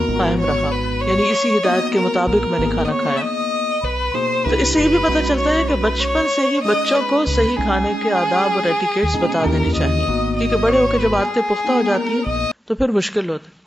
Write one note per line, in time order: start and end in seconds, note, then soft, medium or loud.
0.00 0.35 A#4 medium
0.00 0.35 A#5 medium
0.08 1.18 G#1 medium
0.08 1.23 G#3 medium
0.08 1.23 B3 medium
0.08 1.23 D#4 medium
0.08 0.17 F4 medium
0.15 1.27 F#4 medium
0.39 0.73 C#5 loud
0.39 0.71 C#6 medium
0.69 1.03 B4 medium
0.69 1.02 B5 medium
1.01 1.65 C#5 loud
1.01 1.66 C#6 medium
1.64 2.50 A#3 medium
1.64 2.51 B3 medium
1.64 2.51 D#4 medium
1.64 2.51 F#4 medium
1.64 1.95 D#5 loud
1.64 1.94 D#6 medium
1.94 2.24 A#4 loud
1.94 2.24 A#5 medium
2.26 2.43 A#1 medium
2.26 2.86 A#4 medium
2.26 2.86 A#5 medium
2.58 2.83 G#1 loud
2.58 3.73 A#3 medium
2.58 3.73 B3 medium
2.58 3.73 D#4 medium
2.58 2.67 G4 medium
2.65 3.77 G#4 medium
2.85 3.18 C#5 medium
2.85 2.90 D#5 medium
2.85 3.17 C#6 medium
2.85 2.90 D#6 medium
3.16 3.23 E5 medium
3.16 3.55 D#6 medium
3.16 3.20 E6 medium
3.21 3.86 D#5 loud
3.81 4.08 B1 medium
3.81 4.16 B4 loud
3.81 4.13 B5 medium
4.12 4.45 B2 medium
4.12 4.45 A#3 medium
4.12 4.45 D#4 medium
4.12 4.46 G#4 medium
4.12 4.46 C5 loud
4.12 4.45 C6 medium
4.43 4.71 C2 loud
4.43 5.03 A3 medium
4.43 5.03 D4 medium
4.43 5.04 E4 medium
4.43 5.04 G4 medium
4.43 4.75 B4 loud
4.43 4.73 B5 medium
4.74 5.02 F#1 medium
4.74 5.35 B4 loud
4.74 5.34 B5 medium
5.08 6.18 B1 loud
5.08 6.23 G#3 medium
5.08 6.23 C#4 medium
5.08 6.23 D#4 medium
5.08 6.24 F#4 medium
5.38 5.70 C#5 medium
5.38 5.70 C#6 medium
5.69 6.02 B4 medium
5.69 6.02 B5 medium
6.00 6.63 C#5 loud
6.00 6.62 C#6 medium
6.62 7.51 G#3 medium
6.62 7.51 C#4 medium
6.62 7.51 D#4 medium
6.62 7.51 G#4 medium
6.62 6.97 D#5 loud
6.62 6.95 D#6 medium
6.93 7.25 B4 loud
6.93 7.25 B5 medium
7.26 7.43 C#2 medium
7.26 7.58 B4 medium
7.26 7.58 B5 medium
7.56 7.83 B1 loud
7.56 8.73 G#3 medium
7.56 8.73 C#4 medium
7.56 8.73 D#4 medium
7.56 9.45 G#4 medium
7.56 8.73 G#4 medium
7.56 9.19 G#5 medium
9.03 9.12 D#2 medium
9.14 9.39 B2 medium
9.14 9.45 G#3 medium
9.14 9.43 C#4 medium
9.14 9.46 D#4 medium
9.14 9.46 G#4 medium
9.43 9.62 D#2 loud
9.43 10.02 A#3 medium
9.43 10.03 C#4 medium
9.43 10.03 E4 medium
9.43 10.03 G4 medium
9.43 9.75 A#4 loud
9.43 9.73 A#5 medium
9.66 9.75 E2 medium
9.74 10.02 D#2 medium
9.74 10.35 D#5 loud
9.74 10.34 D#6 medium
10.07 11.18 G#1 medium
10.07 11.23 A#3 medium
10.07 11.23 B3 medium
10.07 11.23 D#4 medium
10.07 11.24 F#4 medium
10.37 10.70 D#5 medium
10.37 10.70 D#6 medium
10.69 11.01 C#5 loud
10.69 11.00 C#6 medium
10.98 11.22 B4 medium
10.98 11.18 B5 medium
11.17 11.96 G#4 medium
11.17 11.93 G#5 medium
11.64 12.51 A#3 medium
11.64 12.51 B3 medium
11.64 12.51 D#4 medium
11.64 12.51 G#4 medium
11.92 12.26 A#4 medium
11.92 12.22 A#5 medium
12.22 12.43 A#1 medium
12.22 12.52 D#6 medium
12.27 12.52 D#5 loud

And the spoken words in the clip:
قائم رہا یعنی اسی ہدایت کے مطابق میں نے کھانا کھایا۔ تو اس سے یہ بھی پتا چلتا ہے کہ بچپن سے ہی بچوں کو صحیح کھانے کے آداب اور ایٹیکیٹس بتا دینے چاہیے۔ کیونکہ بڑے ہو کے جب آتے پختہ ہو جاتی ہیں تو پھر مشکل ہوتا